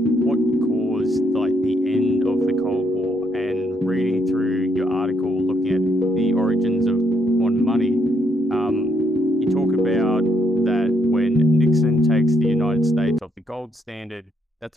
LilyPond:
<<
  \new Staff \with { instrumentName = "Steel tongue drum" } { \time 6/8 \key fis \major \tempo 4. = 64 dis'16 fis'8 cis'8 r16 fis'16 cis'8 fis'16 cis'8 | fis'16 cis'16 ais'16 ais'8 fis'8 ais'8 fis'16 ais'8 | cis'16 fis'8 cis'8 r16 fis'16 cis'8 fis'16 cis'8 | fis'16 cis'16 ais'16 ais8 fis'8 ais8 fis'16 ais8 |
cis'16 fis'8 cis'8 r16 fis'16 dis'8 fis'16 cis'8 | fis'16 cis'16 ais'16 ais8 fis'8 ais8 fis'16 ais8 | ais8 fis'8 ais8 r16 ais'8 ais8 gis'16 | }
  \new Staff \with { instrumentName = "Steel tongue drum" } { \clef bass \time 6/8 \key fis \major b2. | b2. | fis2. | fis2. |
b2. | fis2. | dis2. | }
>>